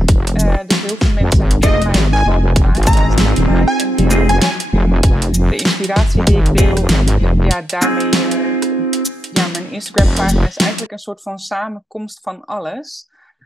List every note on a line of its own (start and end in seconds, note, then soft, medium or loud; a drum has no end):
0.08 0.55 F1 medium
0.08 kick loud
0.08 closed hi-hat medium
0.27 closed hi-hat medium
0.39 shaker medium
0.70 snare loud
0.70 closed hi-hat medium
0.89 closed hi-hat medium
1.01 kick medium
1.01 snare medium
1.20 1.30 F2 loud
1.32 1.61 G#1 medium
1.32 kick loud
1.32 closed hi-hat medium
1.51 closed hi-hat soft
1.63 1.92 F1 loud
1.63 1.76 C4 medium
1.63 1.76 D#4 medium
1.63 1.76 F4 medium
1.63 1.76 G#4 loud
1.63 1.83 D#5 loud
1.63 kick loud
1.63 shaker medium
1.82 cross-stick soft
1.82 closed hi-hat soft
1.90 cross-stick soft
1.94 2.23 G#1 loud
1.94 snare loud
1.94 closed hi-hat medium
2.00 cross-stick soft
2.13 2.26 G#5 medium
2.25 2.72 F1 loud
2.56 kick loud
2.56 closed hi-hat medium
2.75 3.34 G#1 loud
2.75 closed hi-hat soft
2.77 closed hi-hat soft
2.83 4.08 C4 medium
2.83 closed hi-hat soft
2.87 4.08 D#4 medium
2.87 4.08 F4 medium
2.87 4.08 G#4 medium
2.87 3.06 A#5 loud
2.87 kick loud
2.87 closed hi-hat soft
2.87 shaker medium
2.93 closed hi-hat soft
2.97 closed hi-hat soft
3.18 snare loud
3.18 closed hi-hat medium
3.36 3.47 D#1 loud
3.36 closed hi-hat medium
3.49 3.65 F1 loud
3.67 3.81 G#5 medium
3.67 cross-stick soft
3.80 closed hi-hat medium
3.98 4.40 F1 loud
3.98 closed hi-hat soft
4.10 4.30 C4 medium
4.10 4.31 D#4 medium
4.10 4.30 F4 medium
4.10 4.30 G#4 medium
4.10 shaker medium
4.29 4.37 G#5 medium
4.29 closed hi-hat soft
4.41 4.53 G#5 medium
4.41 snare loud
4.41 closed hi-hat medium
4.60 closed hi-hat medium
4.72 5.01 F1 loud
5.03 5.50 F1 medium
5.03 kick loud
5.03 closed hi-hat medium
5.22 closed hi-hat medium
5.34 shaker medium
5.59 closed hi-hat medium
5.65 snare loud
5.84 closed hi-hat medium
5.96 kick medium
5.96 snare medium
6.15 6.25 F2 loud
6.27 6.56 G#1 loud
6.27 kick loud
6.27 closed hi-hat medium
6.46 closed hi-hat medium
6.58 6.87 F1 loud
6.58 6.71 C4 medium
6.58 6.71 D#4 medium
6.58 6.71 F4 medium
6.58 6.71 G#4 loud
6.58 kick loud
6.58 shaker medium
6.77 cross-stick medium
6.77 closed hi-hat soft
6.89 7.18 G#1 loud
6.89 snare loud
6.89 closed hi-hat medium
7.08 closed hi-hat medium
7.20 7.51 F1 loud
7.51 closed hi-hat medium
7.69 closed hi-hat medium
7.81 9.03 C4 medium
7.81 9.03 D#4 medium
7.81 9.03 F4 medium
7.81 9.03 G#4 medium
7.81 shaker medium
8.00 closed hi-hat soft
8.13 snare loud
8.13 closed hi-hat medium
8.31 closed hi-hat medium
8.62 cross-stick soft
8.62 closed hi-hat soft
8.93 closed hi-hat medium
9.05 shaker medium
9.24 closed hi-hat soft
9.36 snare loud
9.36 closed hi-hat medium
9.55 closed hi-hat medium
9.86 closed hi-hat soft
9.98 10.45 F1 medium
9.98 kick loud
9.98 closed hi-hat medium
9.98 crash medium
10.17 closed hi-hat medium
10.29 shaker medium
10.60 snare loud
10.60 closed hi-hat medium
10.78 closed hi-hat medium